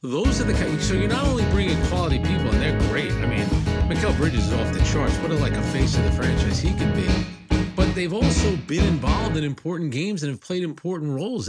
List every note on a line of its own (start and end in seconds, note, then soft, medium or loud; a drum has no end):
0.24 0.59 G#1 loud
0.24 0.43 C#3 medium
0.24 0.40 F#3 medium
0.24 1.15 G#3 medium
0.24 0.39 B3 medium
0.24 1.15 C#4 medium
0.24 0.38 D#4 medium
0.24 1.16 F#4 medium
0.24 1.16 A#4 medium
0.24 kick medium
0.24 closed hi-hat medium
0.24 claves medium
0.24 shekere medium
0.39 0.52 B3 soft
0.39 0.52 D#4 soft
0.39 closed hi-hat soft
0.53 0.71 B3 medium
0.53 0.71 D#4 medium
0.53 kick medium
0.53 snare medium
0.53 closed hi-hat medium
0.53 high conga medium
0.53 shekere soft
0.67 0.85 D#3 medium
0.67 muted fingered electric bass stroke soft
0.67 snare soft
0.67 closed hi-hat soft
0.81 1.05 G#1 medium
0.81 closed hi-hat medium
0.81 claves medium
0.81 shekere medium
0.96 1.14 C#3 medium
0.96 1.09 B3 medium
0.96 1.10 D#4 medium
1.10 1.28 F#3 medium
1.10 1.28 B3 medium
1.10 1.28 D#4 medium
1.10 open hi-hat medium
1.10 high conga medium
1.10 low conga medium
1.10 shekere soft
1.24 1.36 G#1 medium
1.24 1.42 D#3 medium
1.24 kick medium
1.24 snare medium
1.24 closed hi-hat soft
1.24 claves medium
1.38 1.61 E1 loud
1.38 1.52 G#3 medium
1.38 1.53 B3 medium
1.38 1.52 C#4 medium
1.38 1.53 D#4 medium
1.38 1.52 F#4 medium
1.38 1.52 G#4 medium
1.38 1.52 A#4 medium
1.38 closed hi-hat medium
1.38 shekere medium
1.53 1.67 D#4 soft
1.53 1.67 G#4 soft
1.53 kick medium
1.53 snare soft
1.53 high conga medium
1.66 2.02 E1 medium
1.66 1.84 E3 medium
1.66 1.93 G#3 medium
1.66 1.85 B3 medium
1.66 1.93 C#4 medium
1.66 1.85 D#4 medium
1.66 1.93 F#4 medium
1.66 1.85 G#4 medium
1.66 1.93 A#4 medium
1.66 snare medium
1.66 closed hi-hat soft
1.66 claves medium
1.66 shekere soft
1.82 kick medium
1.82 snare medium
1.82 closed hi-hat soft
1.94 2.12 C#3 medium
1.94 closed hi-hat medium
1.94 high conga medium
1.94 shekere medium
2.10 2.44 E1 medium
2.10 2.23 D#4 soft
2.10 2.24 G#4 medium
2.10 kick medium
2.10 closed hi-hat soft
2.10 high conga medium
2.10 claves medium
2.23 2.41 D#3 medium
2.23 2.50 G#3 medium
2.23 2.41 B3 medium
2.23 2.50 C#4 medium
2.23 2.51 F#4 medium
2.23 2.42 G#4 medium
2.23 2.51 A#4 medium
2.23 muted clean electric guitar stroke medium
2.23 closed hi-hat soft
2.23 low conga medium
2.23 shekere soft
2.38 closed hi-hat soft
2.38 high conga medium
2.51 2.86 G#1 loud
2.51 2.70 C#3 medium
2.51 2.67 F#3 medium
2.51 3.43 G#3 medium
2.51 2.67 B3 medium
2.51 3.43 C#4 medium
2.51 2.67 D#4 medium
2.51 3.43 F#4 medium
2.51 2.66 G#4 medium
2.51 3.43 A#4 loud
2.51 kick medium
2.51 closed hi-hat medium
2.51 claves medium
2.51 shekere medium
2.67 2.81 B3 soft
2.67 2.81 D#4 medium
2.67 2.81 G#4 soft
2.67 closed hi-hat soft
2.80 2.98 F#3 medium
2.80 2.99 B3 medium
2.80 2.99 D#4 medium
2.80 2.99 G#4 medium
2.80 kick medium
2.80 snare medium
2.80 closed hi-hat soft
2.80 high conga medium
2.80 shekere soft
2.96 muted fingered electric bass stroke soft
2.96 snare soft
3.09 3.33 G#1 medium
3.09 closed hi-hat medium
3.09 claves medium
3.09 shekere medium
3.23 3.40 C#3 medium
3.23 3.36 B3 soft
3.23 3.37 D#4 medium
3.23 3.37 G#4 medium
3.36 3.55 F#3 medium
3.36 3.55 B3 medium
3.36 3.55 D#4 medium
3.36 3.56 G#4 medium
3.36 open hi-hat medium
3.36 high conga medium
3.36 low conga medium
3.36 shekere soft
3.52 3.63 G#1 medium
3.52 3.69 D#3 medium
3.52 kick medium
3.52 snare medium
3.52 closed hi-hat soft
3.52 claves medium
3.65 3.89 E1 loud
3.65 3.80 G#3 medium
3.65 3.81 B3 medium
3.65 3.80 C#4 medium
3.65 3.80 D#4 medium
3.65 3.80 F#4 medium
3.65 3.80 G#4 medium
3.65 3.80 A#4 medium
3.65 closed hi-hat medium
3.65 shekere medium
3.80 3.93 D#4 soft
3.80 3.94 G#4 medium
3.80 kick medium
3.80 high conga medium
3.93 4.29 E1 medium
3.93 4.11 E3 medium
3.93 4.21 G#3 medium
3.93 4.11 B3 medium
3.93 4.21 C#4 medium
3.93 4.21 F#4 medium
3.93 4.12 G#4 medium
3.93 4.21 A#4 medium
3.93 4.21 G#5 medium
3.93 muted clean electric guitar stroke medium
3.93 snare medium
3.93 closed hi-hat soft
3.93 shekere soft
3.97 claves medium
4.08 kick medium
4.08 snare medium
4.08 low conga medium
4.22 4.41 C#3 medium
4.22 4.49 E5 medium
4.22 closed hi-hat medium
4.22 high conga medium
4.22 shekere medium
4.37 4.71 E1 medium
4.37 4.49 D#4 soft
4.37 4.50 G#4 medium
4.37 kick medium
4.37 closed hi-hat soft
4.37 high conga medium
4.37 claves medium
4.50 4.77 G#3 medium
4.50 4.68 B3 medium
4.50 4.78 C#4 medium
4.50 4.68 D#4 medium
4.50 4.78 F#4 medium
4.50 4.69 G#4 medium
4.50 4.78 A#4 medium
4.50 4.77 D#5 medium
4.50 closed hi-hat soft
4.50 low conga medium
4.50 shekere soft
4.65 closed hi-hat soft
4.65 high conga medium
4.78 5.14 G#1 medium
4.78 4.97 C#3 medium
4.78 4.94 F#3 medium
4.78 5.71 G#3 medium
4.78 4.94 B3 medium
4.78 5.71 C#4 medium
4.78 4.93 D#4 medium
4.78 5.71 F#4 medium
4.78 4.93 G#4 medium
4.78 5.71 A#4 medium
4.78 kick medium
4.78 closed hi-hat medium
4.78 shekere medium
4.82 claves medium
4.94 5.07 B3 soft
4.94 5.07 D#4 soft
4.94 5.08 G#4 medium
4.94 closed hi-hat soft
5.07 5.26 F#3 medium
5.07 5.26 B3 medium
5.07 5.26 D#4 medium
5.07 5.26 G#4 medium
5.07 kick medium
5.07 snare medium
5.07 closed hi-hat soft
5.07 high conga medium
5.07 shekere soft
5.23 5.41 D#3 medium
5.23 muted fingered electric bass stroke soft
5.23 closed hi-hat soft
5.36 5.60 G#1 medium
5.36 closed hi-hat medium
5.36 claves medium
5.36 shekere medium
5.52 5.69 C#3 medium
5.52 5.65 B3 soft
5.52 5.65 D#4 medium
5.52 5.65 G#4 medium
5.64 5.83 F#3 medium
5.64 5.83 B3 medium
5.64 5.83 D#4 medium
5.64 5.84 G#4 medium
5.64 open hi-hat medium
5.64 high conga medium
5.64 low conga medium
5.64 shekere soft
5.80 5.91 G#1 medium
5.80 5.98 D#3 medium
5.80 kick medium
5.80 snare medium
5.80 claves medium
5.93 6.17 E1 loud
5.93 6.07 G#3 medium
5.93 6.09 B3 medium
5.93 6.07 C#4 medium
5.93 6.08 D#4 medium
5.93 6.08 F#4 medium
5.93 6.07 G#4 loud
5.93 6.08 A#4 medium
5.93 closed hi-hat medium
5.93 high conga medium
5.93 shekere medium
6.08 6.22 D#4 soft
6.08 6.22 G#4 medium
6.08 kick medium
6.08 high conga medium
6.22 6.57 E1 medium
6.22 6.41 E3 medium
6.22 6.49 G#3 medium
6.22 6.40 B3 medium
6.22 6.49 C#4 medium
6.22 6.40 D#4 medium
6.22 6.49 F#4 medium
6.22 6.40 G#4 medium
6.22 6.49 A#4 medium
6.22 snare medium
6.22 closed hi-hat medium
6.22 claves medium
6.22 shekere soft
6.37 kick medium
6.37 snare medium
6.37 closed hi-hat soft
6.37 low conga medium
6.50 6.68 C#3 medium
6.50 closed hi-hat medium
6.50 high conga medium
6.50 shekere medium
6.65 6.99 E1 medium
6.65 6.79 G#4 soft
6.65 muted clean electric guitar stroke soft
6.65 kick medium
6.65 snare soft
6.65 closed hi-hat soft
6.65 high conga medium
6.65 claves medium
6.79 6.97 D#3 medium
6.79 7.08 G#3 medium
6.79 6.97 B3 medium
6.79 7.08 C#4 medium
6.79 6.97 D#4 medium
6.79 7.06 F#4 medium
6.79 6.97 G#4 medium
6.79 7.08 A#4 medium
6.79 closed hi-hat medium
6.79 low conga medium
6.79 shekere soft
6.94 closed hi-hat soft
6.94 high conga medium
7.07 7.19 G#1 medium
7.07 7.17 D#3 medium
7.07 7.17 F#3 medium
7.07 7.17 G#3 medium
7.07 7.17 D#4 medium
7.07 7.17 F#4 medium
7.07 7.17 G#4 medium
7.07 kick medium
7.07 snare medium
7.07 high conga medium
7.07 claves medium
7.07 shekere loud
7.50 7.62 G#1 medium
7.50 7.60 D#3 medium
7.50 7.60 F#3 medium
7.50 7.60 G#3 loud
7.50 7.60 D#4 medium
7.50 7.60 F#4 medium
7.50 7.60 G#4 medium
7.50 kick medium
7.50 snare medium
7.50 high conga medium
7.50 claves medium
7.50 shekere medium
7.79 7.90 G#1 loud
7.79 7.88 D#3 medium
7.79 7.88 F#3 medium
7.79 7.88 G#3 medium
7.79 7.89 D#4 medium
7.79 7.89 F#4 medium
7.79 7.89 G#4 medium
7.79 kick medium
7.79 snare medium
7.79 high conga medium
7.79 claves medium
7.79 shekere loud
8.20 8.33 E2 medium
8.20 8.31 B2 medium
8.20 8.31 D#3 medium
8.20 8.31 E3 medium
8.20 8.32 B3 medium
8.20 8.32 D#4 medium
8.20 8.32 E4 medium
8.20 8.32 G#4 medium
8.20 kick medium
8.20 snare medium
8.20 high conga medium
8.20 claves medium
8.20 shekere loud
8.36 8.47 E2 medium
8.36 8.45 B2 medium
8.36 8.45 D#3 medium
8.36 8.45 E3 medium
8.36 8.46 B3 medium
8.36 8.46 D#4 medium
8.36 8.46 E4 medium
8.36 8.46 G#4 medium
8.36 kick medium
8.36 snare medium
8.36 high conga medium
8.36 claves medium
8.36 shekere loud
8.78 8.90 E2 medium
8.78 8.88 B2 medium
8.78 8.88 D#3 medium
8.78 8.88 E3 medium
8.78 8.89 B3 medium
8.78 8.89 D#4 medium
8.78 8.89 E4 medium
8.78 8.89 G#4 medium
8.78 kick medium
8.78 snare medium
8.78 high conga medium
8.78 claves loud
8.78 shekere medium
9.06 9.34 G#1 medium
9.06 9.24 G#2 medium
9.06 9.30 F#3 medium
9.06 9.34 G#3 medium
9.06 9.31 B3 medium
9.06 9.34 C#4 medium
9.06 9.31 D#4 medium
9.06 9.34 F#4 medium
9.06 9.32 G#4 medium
9.06 9.34 A#4 medium
9.06 kick medium
9.06 crash medium
9.06 low conga loud
9.06 claves medium
9.06 shekere loud